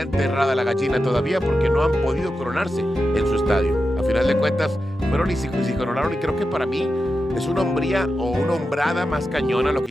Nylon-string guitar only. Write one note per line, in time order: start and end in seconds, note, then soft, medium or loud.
0.00 0.10 D#3 medium
0.13 1.13 G3 medium
0.13 0.86 C#4 medium
0.13 0.86 F4 medium
0.13 0.86 A#4 medium
0.88 1.36 A#3 medium
0.88 1.37 E4 medium
0.88 1.37 G#4 medium
1.15 2.15 F#3 medium
1.41 1.88 A#3 medium
1.41 1.88 E4 medium
1.41 1.89 G#4 medium
1.93 2.91 C4 medium
1.93 2.91 D#4 medium
1.93 2.91 G#4 medium
2.18 3.18 F3 medium
2.95 3.42 C4 medium
2.95 3.43 D#4 medium
2.95 3.43 G#4 medium
3.21 4.21 C3 medium
3.47 4.20 C4 medium
3.47 4.20 D#4 medium
3.47 4.20 G#4 medium
4.24 5.23 G2 medium
4.24 4.74 F3 medium
4.24 4.75 A#3 medium
4.24 4.75 C#4 medium
5.01 5.48 G3 medium
5.01 5.48 A#3 medium
5.01 5.48 E4 medium
5.27 6.26 C3 medium
5.52 5.99 G3 medium
5.52 5.99 A#3 medium
5.52 5.99 E4 medium
6.03 6.78 C4 medium
6.03 6.78 D#4 medium
6.03 6.78 G#4 medium
6.29 7.29 F3 soft
6.80 7.53 C4 soft
6.80 7.53 D#4 soft
7.30 8.31 C3 medium
7.57 8.29 C4 medium
7.57 8.30 D#4 soft
7.57 8.30 G#4 medium
8.34 9.34 G2 soft
8.34 8.67 F3 soft
8.34 8.67 B3 medium
8.34 8.67 D#4 medium
8.84 9.58 F3 medium
8.84 9.58 B3 medium
8.84 9.58 D#4 soft
9.61 9.86 F3 soft
9.61 9.86 B3 medium
9.61 9.86 D#4 medium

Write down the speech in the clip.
enterrada la gallina todavía porque no han podido coronarse en su estadio. A final de cuentas, fueron y se, se coronaron y creo que para mí es una hombría o una hombrada más cañona lo que